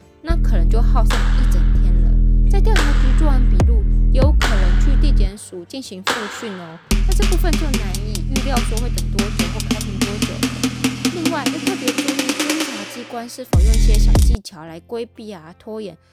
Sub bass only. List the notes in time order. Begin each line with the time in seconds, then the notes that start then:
0.29 E1
1.74 E1
3.60 E1
6.91 E1
8.36 E1
10.22 E1
11.87 E1
13.53 E1